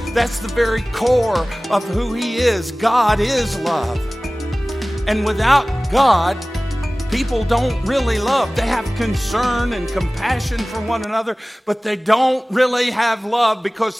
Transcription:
Already playing: G1 C3 G3 D4 E4 B4
0.07 E4, tabla na, cabasa, claves
0.20 kick, snare, cabasa
0.36 tabla tin, cabasa
0.49 closed hi-hat
0.65 G4, cabasa
0.77 A1 A2 E4 A4, kick, cabasa, claves
0.86 G4
0.94 A4, cabasa
1.06 A1 B4, closed hi-hat, tabla ge
1.23 E3, tabla tin, cabasa
1.35 B4, kick, snare, cabasa
1.51 tabla na, cabasa, claves
1.64 E4 G4, closed hi-hat
1.70 C4
1.81 cabasa
1.93 E4, kick, cabasa
2.09 D4, cabasa
2.22 closed hi-hat, tabla na, tabla tin, claves
2.38 E4, snare, tabla ge, cabasa
3.08 E1 E4, kick, cabasa
3.23 B3, closed hi-hat, cabasa
3.37 E1 G4 B4, claves
3.44 E4
3.53 closed hi-hat, tabla tin, cabasa
3.66 G4 B4, snare, cabasa
3.82 tabla na, tabla ge, cabasa
3.95 E4 A4, kick
4.11 closed hi-hat, cabasa
4.23 D2 E4, tabla na, cabasa, claves
4.40 D4, closed hi-hat, cabasa
4.52 G4, kick, tabla ge
4.69 E4, closed hi-hat, tabla na, cabasa
4.82 snare, cabasa
4.97 kick, closed hi-hat, tabla tin, cabasa
5.10 G4, claves
5.26 G4, closed hi-hat, cabasa
5.39 B1 E4, kick, cabasa
5.47 F#4
5.55 closed hi-hat, cabasa
5.65 B1 F#4 B4 E5, tabla ge
5.84 kick, closed hi-hat, tabla tin, cabasa
5.97 B4, snare, cabasa, claves
6.12 tabla na, tabla ge, cabasa
6.23 E4 B4
6.42 closed hi-hat, cabasa
6.54 F#1 E4, cabasa
6.71 D4, closed hi-hat, cabasa
6.83 tabla na, tabla tin, tabla ge, claves
6.99 E4, closed hi-hat, cabasa
7.12 snare, cabasa
7.28 closed hi-hat, cabasa
7.41 F#1
7.57 A1 F#4, closed hi-hat, tabla na, cabasa
7.70 C2 C4 E4, kick, cabasa, claves
7.86 closed hi-hat, cabasa
7.99 C2 G4 B4
8.14 closed hi-hat, tabla tin, cabasa
8.28 B4 D5, snare, cabasa
8.43 tabla na, tabla ge, cabasa
8.56 E4 A4, kick, claves
8.73 closed hi-hat, cabasa
8.85 G1 E4, tabla na, cabasa
9.02 D4, closed hi-hat, cabasa
9.14 G4, kick, tabla ge
9.30 E4, closed hi-hat, tabla na, cabasa
9.43 snare, cabasa, claves
9.59 kick, closed hi-hat, tabla tin, cabasa
9.72 G4
9.88 G4, closed hi-hat, cabasa
10.00 A1 A3 E4 A4, kick, cabasa
10.10 E4
10.17 closed hi-hat, cabasa
10.25 B4
10.29 A1 G4 B4, tabla ge, claves
10.46 kick, closed hi-hat, tabla tin, cabasa
10.59 A4 B4, snare, cabasa
10.75 closed hi-hat, tabla na, tabla ge, cabasa
10.88 E4

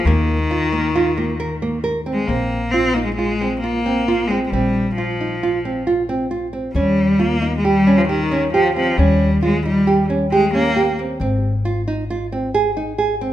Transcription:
0.05 D#2 D#3 A#3
0.51 F4
0.72 A#3
0.95 F4
1.17 A#3
1.40 A#4
1.62 A#3
1.84 A#4
2.06 C4
2.13 G#3
2.28 A#1 A#3 C4
2.71 C4 F4
2.94 A#3 D#4
3.05 G#3
3.15 G#3 F4
3.41 C4
3.60 A#3 F4
3.86 C4
4.08 F4
4.28 G#3 C4
4.46 G#3
4.51 A#1 G3 C4
4.97 F3 F4
5.21 D#4
5.43 F4
5.65 C4
5.87 F4
6.09 C4
6.31 F4
6.53 C4
6.75 D#2 G3 C#4
7.19 A#3 F4
7.42 D#4
7.57 G#3
7.65 G3 G4
7.87 C#4
7.98 F3
8.09 D#3 G4
8.32 C#4
8.53 F3 G4
8.76 F3 C4
8.97 D#2 G3 C#4
9.43 G#3 F4
9.65 G3 D#4
9.87 G4
10.10 C#4
10.31 G#3 G4
10.54 A#3 C#4
10.76 G4
10.99 C4
11.20 G#1 C4
11.65 F4
11.88 D#4
12.10 F4
12.32 C4
12.54 G#4
12.77 D#4
12.98 G#4
13.21 C4

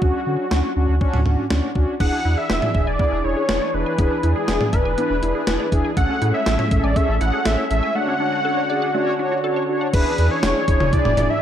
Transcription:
Already playing: F#4
0.02 D2 C#4 D4 F#4, kick
0.27 D3 C#4 D4 F#4
0.51 D2 C#4 D4 F#4, snare
0.76 D2 C#4 D4 F#4
0.89 D2
1.01 C#4 D4 F#4, kick
1.13 D2, mid tom
1.26 D2 C#4 D4 F#4, mid tom
1.50 D2 C#4 D4 F#4, snare
1.75 D2 C#4 D4 F#4, kick
2.00 E1 E3 B3 D4 E4 G#4 F#5, kick, crash
2.13 D4
2.25 E2 D4 E4 G#4
2.37 G#4 E5
2.50 E1 D4 E4 G#4 B4, snare
2.62 D5, mid tom
2.75 E1 D4 E4 G#4 E5, kick
2.87 E1 D5 G#5
2.99 B3 D4 E4 G#4, kick
3.12 E1 D4
3.24 E1 D4 E4 G#4 C#5
3.37 G#4
3.49 E1 D4 E4 G#4 B4, snare
3.61 D5
3.74 E1 D4 E4 G#4 B4
3.86 G#5
3.98 E1 B3 D4 E4 G#4, kick, closed hi-hat
4.11 D4
4.23 E2 D4 E4 G#4, closed hi-hat
4.36 G#4
4.48 E1 D4 E4 G#4 B4, snare, closed hi-hat
4.61 D5, mid tom
4.73 E1 D4 E4 G#4 B4 E5, kick, closed hi-hat
4.85 E1 G#5
4.98 B3 D4 E4 B4, closed hi-hat
5.10 E1 D4
5.22 E1 D4 E4 G#4, closed hi-hat
5.35 G#4
5.47 E1 D4 E4 G#4 B4, snare, closed hi-hat
5.60 D5
5.72 E1 D4 E4 G#4, kick, closed hi-hat
5.85 G#5
5.97 A1 G#3 A3 C#4 G#4 A4 F#5, kick, closed hi-hat
6.09 C#4
6.22 A2 C#4 E4 G#4 A4, closed hi-hat
6.34 G#4 E5
6.46 A1 C#4 G#4 A4, snare, closed hi-hat
6.59 C#5, mid tom
6.71 A1 C#4 G#4 A4 E5, kick, closed hi-hat
6.84 A1 D5 G#5
6.96 A3 C#4 G#4 A4 E5, kick, closed hi-hat
7.08 A1 C#4
7.21 A1 C#4 E4 G#4 A4 F#5, closed hi-hat
7.33 G#4
7.45 A1 C#4 G#4 A4 E5, snare, closed hi-hat
7.58 C#5
7.70 A1 C#4 G#4 A4 E5, closed hi-hat
7.83 G#5
7.95 D3 A3 D4 F#4 C#5 F#5
8.08 C#4
8.20 D4 F#4 C#5
8.32 F#4
8.45 D4 F#4 A4 C#5
8.57 C#5
8.70 D4 F#4 G#4 D5
8.82 F#5
8.94 A3 D4 F#4 C#5
9.07 C#4
9.19 D4 F#4 C#5
9.32 F#4
9.44 D4 F#4 A4 C#5
9.56 C#5
9.69 D4 F#4 C#5
9.81 F#5
9.93 E1 E3 D4 E4 G#4 B4, kick, closed hi-hat, crash
10.18 E2 D4 E4 G#4, closed hi-hat
10.31 C#5
10.43 E1 D4 E4 G#4, snare, closed hi-hat
10.68 E1 D4 E4 G#4, kick, closed hi-hat
10.80 E1, mid tom
10.93 D4 E4 G#4 D5, kick, closed hi-hat
11.05 E1, mid tom
11.17 E1 D4 E4 G#4, closed hi-hat, mid tom, cowbell
11.30 E5

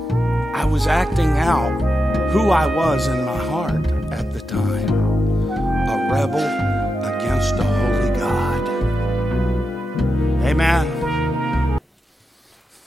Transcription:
Already playing: A#3 C4 D#4 A#4 D#5 G5
0.10 A#1 A#4
0.62 G1
0.78 G#4
1.12 A#1 G4
1.44 C2 A#3 C#4 E4 G#4 G5
1.49 C5
1.80 C2 D#5
2.10 G#3 C#4
2.14 C#2 D#4 F4
2.20 C5
2.83 C2
3.35 C#2
3.68 D#2
3.84 C#2
4.02 D#2
4.19 C#2
4.51 G1 G#3 C#4 D#4 F4
4.56 C5
4.83 G#3 C4 F4
4.88 G#1 D#4 F4
4.92 A#4
5.49 F#5
5.56 F1 G5
6.09 G#1
6.27 F5
6.59 G1
6.95 D#5
7.27 F#1
7.55 G3 B3 B4
7.61 G1 D4 F4 D5
7.65 A4
8.15 B4
8.29 F1
8.81 A1
9.31 B1
9.94 C3 D#3 A#3 D#4
9.99 C2 C4 D#4
10.03 A#4
11.01 D#2 A#4
11.34 A#4
11.53 C2
11.69 G#4

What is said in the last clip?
I was acting out who I was in my heart at the time a rebel against a holy God. Amen. Amen.